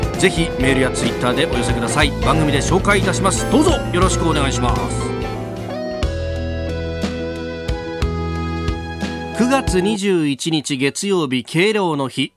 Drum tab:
CC |------|------|------|x-----|
RD |------|------|------|-xxxxx|
HH |xxxxxx|xxxxxx|xxx---|------|
SD |---o--|---o--|------|---o--|
BD |o----o|o-o--o|o-o---|o----o|

CC |------|
RD |xxxxxx|
HH |------|
SD |---o--|
BD |o-o--o|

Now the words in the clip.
ぜひメールやツイッターでお寄せください。番組で紹介いたします。どうぞよろしくお願いします。9月21日月曜日敬老の日。